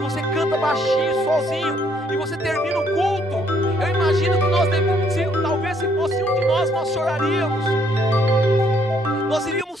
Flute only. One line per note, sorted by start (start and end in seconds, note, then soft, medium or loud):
0.08 0.14 G5 medium
0.70 0.76 D6 medium
1.17 1.23 G5 medium
1.47 1.53 E5 medium
1.63 1.69 E6 medium
1.94 2.00 G5 medium
2.55 2.61 D6 medium
3.02 3.08 F#5 medium
3.33 3.39 E5 medium
3.48 3.54 E6 medium
3.79 3.85 F#5 medium
4.41 4.47 D6 medium
4.88 4.94 F#5 medium
5.19 5.25 E5 medium
5.34 5.40 E6 medium
5.65 5.71 F#5 medium
6.27 6.33 D6 medium
6.73 6.79 G5 medium
7.04 7.10 E5 medium
7.19 7.25 E6 medium
7.50 7.56 G5 medium
8.12 8.18 D6 medium
8.59 8.65 G5 medium
8.90 8.96 E5 medium
9.05 9.11 E6 medium
9.36 9.42 G5 medium